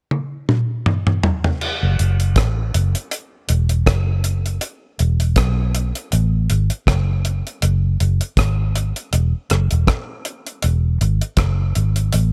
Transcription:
0.11 high tom
0.49 mid tom
0.86 mid tom
1.07 mid tom
1.23 floor tom
1.44 floor tom
1.61 crash
1.83 fingered electric bass F#1
1.99 fingered electric bass F#1, closed hi-hat
2.20 closed hi-hat
2.36 fingered electric bass A1, kick, cross-stick, closed hi-hat
2.74 fingered electric bass F#1, closed hi-hat
2.95 closed hi-hat
3.11 closed hi-hat
3.49 fingered electric bass E1, closed hi-hat
3.69 closed hi-hat
3.86 fingered electric bass F#1, kick, cross-stick, closed hi-hat
4.24 closed hi-hat
4.46 closed hi-hat
4.61 closed hi-hat
4.99 fingered electric bass E1, closed hi-hat
5.20 closed hi-hat
5.36 fingered electric bass B1, kick, cross-stick, closed hi-hat
5.75 closed hi-hat
5.95 closed hi-hat
6.12 fingered electric bass A1, closed hi-hat
6.50 fingered electric bass G#1, closed hi-hat
6.70 closed hi-hat
6.87 fingered electric bass F#1, kick, cross-stick, closed hi-hat
7.25 closed hi-hat
7.47 closed hi-hat
7.62 fingered electric bass F#1, closed hi-hat
8.00 fingered electric bass F#1, closed hi-hat
8.21 closed hi-hat
8.37 fingered electric bass G#1, kick, cross-stick, closed hi-hat
8.76 closed hi-hat
8.96 closed hi-hat
9.13 fingered electric bass E1, closed hi-hat
9.50 fingered electric bass F#1, cross-stick, closed hi-hat
9.71 fingered electric bass E1, closed hi-hat
9.87 kick, cross-stick, closed hi-hat
10.25 closed hi-hat
10.47 closed hi-hat
10.62 fingered electric bass E1, closed hi-hat
11.01 fingered electric bass G#1, closed hi-hat
11.21 closed hi-hat
11.37 fingered electric bass F#1, kick, cross-stick, closed hi-hat
11.75 fingered electric bass G#1, closed hi-hat
11.96 closed hi-hat
12.13 fingered electric bass A1, closed hi-hat

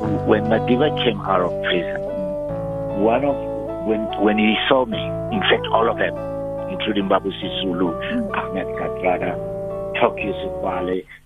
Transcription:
Already playing: harp B4 E5
0.00 harp G1, bassoon B3
0.45 harp B4 E5
0.86 harp B4 E5
1.27 bassoon G3, harp B4 E5
1.68 harp B4 E5
2.08 bassoon D4, harp B4 E5
2.49 harp A1, bassoon C#4
2.89 harp A4 E5 A5
3.28 harp A4 E5 A5
3.67 bassoon E4, harp A4 E5 A5
4.09 bassoon F#4, harp A4 E5 A5
4.51 harp A4 E5 A5
4.92 harp A1, bassoon E4
5.30 bassoon F#4, harp G4
5.34 harp E5 A5
5.46 bassoon G4
5.57 bassoon B4
5.67 bassoon A4
5.74 harp G4 E5 A5, bassoon G4
5.83 bassoon F#4
5.93 bassoon E4
6.05 bassoon D4
6.16 bassoon C#4, harp G4 E5 A5
6.58 harp G4 E5 A5
6.99 harp G4 E5 A5
7.42 harp B1, bassoon F#3
7.83 bassoon G3, harp F#4 D5 D6
8.29 bassoon A3, harp F#4 D5 D6
8.74 harp F#4 D5 D6
9.21 harp A1, bassoon G3
9.70 harp A4 E5 C#6
10.19 harp D2, bassoon F#3
10.71 harp A4 D5 D6

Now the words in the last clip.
when Madiba came out of prison, mm. one of when when he saw me, in fact, all of them, including Babu Sisulu, Ahmed Kathrada, Tokyo Sexwale,